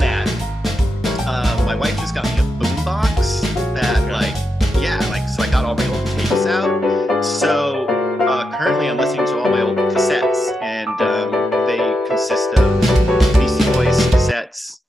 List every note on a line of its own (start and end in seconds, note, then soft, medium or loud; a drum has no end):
0.00 0.22 F#1 medium
0.00 0.30 F#4 medium
0.00 0.30 G#4 medium
0.00 0.30 A#4 medium
0.00 0.31 F5 medium
0.00 0.24 A#5 medium
0.00 kick medium
0.00 crash medium
0.26 0.38 A#1 medium
0.26 snare loud
0.26 closed hi-hat medium
0.40 0.65 G#1 medium
0.40 0.64 F5 soft
0.40 0.64 A#5 medium
0.40 closed hi-hat medium
0.65 0.77 F#1 medium
0.65 1.04 C5 soft
0.65 1.03 F5 medium
0.65 snare medium
0.65 closed hi-hat medium
0.79 1.01 G1 medium
0.79 1.40 G2 medium
0.79 kick medium
0.79 closed hi-hat medium
1.04 1.17 A1 medium
1.04 1.14 E4 medium
1.04 1.14 G4 medium
1.04 1.14 A#4 medium
1.04 1.14 C#5 medium
1.04 snare loud
1.04 closed hi-hat medium
1.18 1.60 A#1 medium
1.18 1.43 C#5 soft
1.18 1.43 G5 medium
1.18 closed hi-hat medium
1.44 1.82 E5 medium
1.44 1.82 A#5 medium
1.44 kick medium
1.44 snare medium
1.44 closed hi-hat medium
1.57 1.80 G#1 medium
1.57 2.19 G#2 medium
1.57 1.88 F4 medium
1.57 1.88 A4 medium
1.57 1.88 B4 medium
1.57 1.88 C#5 medium
1.57 kick medium
1.57 closed hi-hat medium
1.84 1.96 G1 medium
1.84 snare loud
1.84 closed hi-hat medium
1.98 2.20 A1 medium
1.98 2.22 G5 soft
1.98 2.22 C#6 medium
1.98 closed hi-hat medium
2.24 2.35 B1 medium
2.24 2.61 E5 medium
2.24 2.61 A5 medium
2.24 snare loud
2.24 closed hi-hat medium
2.37 2.64 C#2 medium
2.37 2.98 C#3 medium
2.37 kick loud
2.37 closed hi-hat medium
2.63 2.75 F2 medium
2.63 2.76 F5 soft
2.63 2.76 A#5 medium
2.63 snare loud
2.63 closed hi-hat medium
2.77 3.11 D#2 medium
2.77 3.01 F5 soft
2.77 3.01 B5 medium
2.77 closed hi-hat medium
3.03 3.40 D#5 medium
3.03 3.40 G#5 medium
3.03 kick medium
3.03 snare medium
3.03 closed hi-hat medium
3.16 3.38 F#1 medium
3.16 3.46 F4 medium
3.16 3.46 F#4 medium
3.16 3.46 G#4 medium
3.16 3.47 A#4 medium
3.16 kick medium
3.16 closed hi-hat medium
3.42 3.54 G#1 medium
3.42 snare loud
3.42 closed hi-hat medium
3.56 3.78 A#1 medium
3.56 3.81 F4 medium
3.56 3.81 F#4 medium
3.56 3.81 G#4 medium
3.56 3.81 C#5 medium
3.56 closed hi-hat medium
3.82 3.93 C2 medium
3.82 snare loud
3.82 closed hi-hat medium
3.88 4.07 F4 medium
3.88 4.07 F#4 medium
3.88 4.07 G#4 medium
3.88 4.08 A#4 medium
3.95 4.29 C#2 medium
3.95 kick loud
3.95 closed hi-hat medium
4.21 4.34 D#5 soft
4.21 4.34 G#5 medium
4.21 snare loud
4.21 closed hi-hat medium
4.34 4.68 F#1 medium
4.34 4.59 C#5 medium
4.34 4.59 F#5 medium
4.34 closed hi-hat medium
4.61 4.73 G#4 soft
4.61 4.98 C#5 medium
4.61 kick medium
4.61 snare medium
4.61 closed hi-hat medium
4.74 4.96 G#1 medium
4.74 5.35 G#2 medium
4.74 5.04 C#4 medium
4.74 5.04 F#4 medium
4.74 5.04 G#4 medium
4.74 5.00 A#4 medium
4.74 kick medium
4.74 closed hi-hat medium
4.99 5.12 A#1 medium
4.99 5.13 C#5 soft
4.99 5.13 F#5 medium
4.99 snare loud
4.99 closed hi-hat medium
5.14 5.35 C2 medium
5.14 5.38 D#5 medium
5.14 5.38 G#5 medium
5.14 closed hi-hat medium
5.39 5.51 C#2 medium
5.39 5.77 A#4 soft
5.39 5.77 D#5 soft
5.39 snare loud
5.39 closed hi-hat medium
5.52 5.74 D2 medium
5.52 6.14 D3 medium
5.52 kick loud
5.52 closed hi-hat medium
5.78 5.90 C2 medium
5.78 5.87 C4 medium
5.78 5.87 E4 medium
5.78 5.87 F#4 medium
5.78 5.87 B4 medium
5.78 snare loud
5.78 closed hi-hat medium
5.91 6.25 F#1 medium
5.91 6.21 C4 medium
5.91 6.21 E4 medium
5.91 6.21 F#4 medium
5.91 6.21 C5 medium
5.91 snare soft
6.05 snare medium
6.17 snare medium
6.24 snare medium
6.30 6.92 G2 medium
6.30 6.55 D4 medium
6.30 6.56 F#4 medium
6.30 6.56 G4 medium
6.30 6.56 A4 medium
6.30 6.56 B4 medium
6.63 6.74 D4 medium
6.63 6.74 F#4 medium
6.63 6.74 G4 medium
6.63 6.74 A4 medium
6.63 6.74 C#5 loud
6.82 7.02 D4 medium
6.82 7.02 F#4 medium
6.82 7.02 G4 medium
6.82 7.02 A4 medium
6.82 7.02 B4 loud
7.09 7.70 G#2 medium
7.09 7.34 D4 medium
7.09 7.34 F4 medium
7.09 7.34 G#4 medium
7.09 7.34 B4 medium
7.09 7.34 D5 medium
7.41 7.52 D4 medium
7.41 7.52 F4 medium
7.41 7.48 G#4 medium
7.41 7.48 B4 medium
7.41 7.49 D5 medium
7.49 7.73 B4 medium
7.49 7.73 F5 medium
7.74 8.11 G#4 medium
7.74 7.87 D5 medium
7.88 8.48 A2 medium
7.88 8.12 F4 medium
7.88 8.13 F#4 medium
7.88 8.13 A#4 medium
7.88 8.13 C5 medium
7.88 8.13 D5 medium
8.19 8.30 F4 medium
8.19 8.30 F#4 medium
8.19 8.30 A#4 medium
8.19 8.31 C5 medium
8.19 8.27 F5 loud
8.27 8.51 G#5 medium
8.27 8.51 D6 medium
8.53 8.90 F5 medium
8.53 8.89 A#5 medium
8.65 9.26 D3 medium
8.65 8.90 D4 medium
8.65 8.90 F#4 medium
8.65 8.90 A4 medium
8.65 8.90 C5 medium
8.65 8.91 D5 loud
8.98 9.09 D4 medium
8.98 9.09 F#4 medium
8.98 9.09 A4 medium
8.98 9.09 C5 medium
8.98 9.09 E5 loud
9.17 9.37 D4 medium
9.17 9.37 F#4 medium
9.17 9.37 A4 medium
9.17 9.37 C5 medium
9.17 9.37 D5 loud
9.44 10.05 G2 medium
9.44 9.69 F#4 medium
9.44 9.69 G4 medium
9.44 9.69 A4 medium
9.44 9.69 B4 medium
9.44 9.69 D5 loud
9.76 9.87 F#4 medium
9.76 9.87 G4 medium
9.76 9.87 A4 medium
9.76 9.87 B4 medium
9.76 9.87 D5 loud
9.95 10.14 F#4 medium
9.95 10.15 G4 medium
9.95 10.15 A4 medium
9.95 10.15 B4 medium
9.95 10.15 E5 loud
10.21 10.46 F#4 medium
10.21 10.46 G4 medium
10.21 10.46 A4 medium
10.21 10.47 B4 medium
10.21 10.47 E5 loud
10.48 10.61 C#5 medium
10.48 10.60 F#5 medium
10.61 10.85 E5 medium
10.61 10.85 A5 medium
10.87 11.24 A5 medium
10.87 11.24 D6 medium
10.99 11.60 A2 medium
10.99 11.24 E4 medium
10.99 11.24 G4 medium
10.99 11.25 A4 medium
10.99 11.25 B4 medium
10.99 11.25 D5 loud
11.32 11.43 E4 medium
11.32 11.43 G4 medium
11.32 11.43 A4 medium
11.32 11.43 B4 medium
11.32 11.43 D5 loud
11.52 11.71 E4 medium
11.52 11.71 G4 medium
11.52 11.71 A4 medium
11.52 11.71 B4 medium
11.52 11.71 D5 loud
11.78 12.03 E4 medium
11.78 12.03 G4 medium
11.78 12.03 A4 medium
11.78 12.03 B4 medium
11.78 12.03 D5 medium
12.09 12.20 E4 medium
12.09 12.21 G4 medium
12.09 12.21 A4 medium
12.09 12.21 B4 medium
12.09 12.21 E5 medium
12.30 12.49 E4 medium
12.30 12.49 G4 medium
12.30 12.49 A4 medium
12.30 12.49 B4 medium
12.30 12.49 D5 loud
12.56 12.78 G1 loud
12.56 13.17 G2 medium
12.56 12.81 F#4 medium
12.56 12.81 G4 medium
12.56 12.81 A4 medium
12.56 12.81 B4 medium
12.56 12.81 D5 medium
12.56 kick loud
12.56 ride medium
12.82 12.95 B1 medium
12.82 snare loud
12.82 ride medium
12.88 12.99 F#4 medium
12.88 12.99 G4 medium
12.88 12.99 A4 medium
12.88 12.99 B4 medium
12.88 12.99 D5 medium
12.95 13.17 A1 medium
12.95 kick medium
12.95 ride medium
13.08 13.27 F#4 medium
13.08 13.27 G4 medium
13.08 13.27 A4 medium
13.08 13.27 B4 medium
13.08 13.28 C#5 loud
13.20 13.32 C#2 medium
13.20 kick loud
13.20 snare loud
13.20 ride medium
13.34 13.56 D2 loud
13.34 13.59 F#4 medium
13.34 13.59 G4 medium
13.34 13.59 A4 medium
13.34 13.59 B4 medium
13.34 13.59 D5 medium
13.34 kick loud
13.34 ride medium
13.60 13.71 C#2 loud
13.60 snare loud
13.60 ride medium
13.66 13.77 F#4 medium
13.66 13.77 G4 medium
13.66 13.77 A4 medium
13.66 13.77 B4 medium
13.66 13.77 D5 medium
13.74 14.07 E1 loud
13.74 ride medium
13.85 14.05 F#4 medium
13.85 14.05 G4 medium
13.85 14.05 A4 medium
13.85 14.05 B4 medium
13.85 14.05 D5 loud
13.98 snare loud
13.98 ride medium
14.12 14.31 F#1 loud
14.12 14.31 F#4 medium
14.12 14.31 A4 medium
14.12 14.31 B4 medium
14.12 14.31 C5 medium
14.12 14.31 D#5 medium
14.12 kick loud
14.12 ride medium